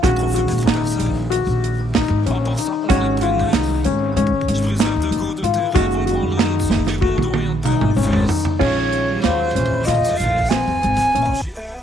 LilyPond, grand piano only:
\new Staff \with { instrumentName = "Grand piano" } { \time 9/8 \key ees \dorian \tempo 4. = 63 ges'8 ges'8 ees'4 ges'4 ees'8 des'8 ees'8 | des'8 f'8 ees'8 des'8 des'4 ees'4 f'8 | ges'8 ges'8 ees'4 ges'4 ees'8 des'8 ees'8 | des'4 f'8 des'8 f'4 c'8 c'8 des'8 | }